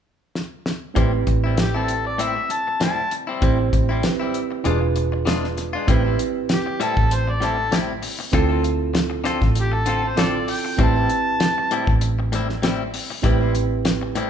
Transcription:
0.35 snare
0.66 snare
0.94 A1 A2 G3 C4 E4 G4 B4, kick, closed hi-hat
1.13 muted clean electric guitar stroke
1.27 A1, muted clean electric guitar stroke, kick, closed hi-hat
1.44 G3 C4 E4
1.58 G4, muted clean electric guitar stroke, snare, closed hi-hat
1.74 G3 C4 E4 A4
1.88 closed hi-hat
2.05 D5, muted clean electric guitar stroke
2.18 A2 G3 C4 E4 E5, closed hi-hat
2.35 muted clean electric guitar stroke
2.49 A5, muted clean electric guitar stroke, closed hi-hat
2.67 muted clean electric guitar stroke
2.80 A2 G3 C4 E4 A5, snare, closed hi-hat
3.11 muted clean electric guitar stroke, closed hi-hat
3.27 G3 C4 E4
3.41 A1 A2 G3 C4 E4 G4 C5, kick, closed hi-hat
3.59 muted clean electric guitar stroke
3.73 A1, muted clean electric guitar stroke, kick, closed hi-hat
3.89 G3 C4 E4
4.03 C4 E4 G4 B4, muted clean electric guitar stroke, snare, closed hi-hat
4.20 G3 C4 E4
4.34 closed hi-hat
4.51 muted clean electric guitar stroke
4.64 E1 E3 G#3 D4 F4 G#4 B4, closed hi-hat
4.81 muted clean electric guitar stroke
4.96 muted clean electric guitar stroke, closed hi-hat
5.12 muted clean electric guitar stroke
5.25 E3 G#3 D4 F4, snare, closed hi-hat
5.44 snare
5.57 muted clean electric guitar stroke, snare, closed hi-hat
5.73 G#3 D4 F4
5.87 A1 A2 G3 C4 E4 G4 B4, kick, closed hi-hat
6.04 G3 C4 E4
6.19 muted clean electric guitar stroke, closed hi-hat
6.49 G4, muted clean electric guitar stroke, snare, closed hi-hat
6.66 muted clean electric guitar stroke
6.80 A2 G3 C4 E4 A4, closed hi-hat
6.97 A1, muted clean electric guitar stroke, kick
7.11 C5, closed hi-hat
7.28 muted clean electric guitar stroke
7.32 D5
7.40 A2 G3 C4 E4, snare, closed hi-hat
7.46 A4
7.57 muted clean electric guitar stroke
7.71 A2 G3 C4 E4, snare, closed hi-hat
8.02 muted clean electric guitar stroke, open hi-hat
8.19 muted clean electric guitar stroke
8.32 D2 D3 C4 E4 F4 A4, kick, closed hi-hat
8.49 C4 F4 A4
8.63 muted clean electric guitar stroke, closed hi-hat
8.94 muted clean electric guitar stroke, snare, closed hi-hat
9.10 muted clean electric guitar stroke
9.24 D3 C4 F4 A4, snare, closed hi-hat
9.41 A1, muted clean electric guitar stroke, kick, snare
9.55 closed hi-hat
9.61 G4
9.72 A4, muted clean electric guitar stroke
9.86 D3 C4 F4 A4, closed hi-hat
10.04 C5, muted clean electric guitar stroke
10.16 D3 C4 E4 F4 A4, snare, closed hi-hat
10.20 D5
10.48 G5, muted clean electric guitar stroke, open hi-hat
10.65 muted clean electric guitar stroke
10.77 A1 A2 G3 C4 E4 G4 B4, kick, closed hi-hat
10.83 A5
10.96 G3 C4 E4
11.10 muted clean electric guitar stroke, closed hi-hat
11.40 muted clean electric guitar stroke, snare, closed hi-hat
11.58 muted clean electric guitar stroke
11.71 A2 G3 C4 E4, closed hi-hat
11.87 A1, muted clean electric guitar stroke, kick
12.01 closed hi-hat
12.19 muted clean electric guitar stroke
12.32 A2 G3 C4 E4, snare, closed hi-hat
12.49 muted clean electric guitar stroke, snare
12.62 A2 G3 C4 E4, snare, closed hi-hat
12.94 muted clean electric guitar stroke, open hi-hat
13.10 muted clean electric guitar stroke
13.22 A1 A2 G3 C4 E4 G4 B4, kick, closed hi-hat
13.40 G3 C4 E4
13.55 muted clean electric guitar stroke, closed hi-hat
13.85 muted clean electric guitar stroke, snare, closed hi-hat
14.01 muted clean electric guitar stroke
14.15 A2 G3 C4 E4, closed hi-hat

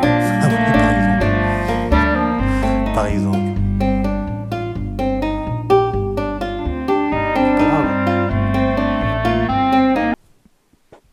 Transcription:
Already playing: F3
0.03 A#1 A#3 D4
0.25 G3
0.48 A3 A#3
0.74 A1 D4
0.96 G3
1.19 G1 F3 A3 D4
1.68 A#3
1.91 D2 G3 A3 D4
2.15 F3 A#3
2.38 G1 C4
2.62 A3 C4
2.86 D#4
3.09 G2 G3
3.33 F4
3.56 G1 G3
3.80 C4
4.04 D4
4.27 A1
4.52 F4
4.75 G1
4.99 C4
5.22 D#4
5.47 A#1
5.70 G4
5.93 G1
6.17 D4
6.41 F4
6.58 D4
6.65 D2 C4
6.88 D4 G4
7.12 G1 G3 D#4
7.35 C4 D4
7.59 D#4
7.83 G2 C4
8.07 F4
8.30 G1 A3 C4
8.54 C4
8.77 D4
9.01 A1 A3
9.25 A#3 F4
9.48 G1 C4
9.72 C4
9.95 A#3 D#4

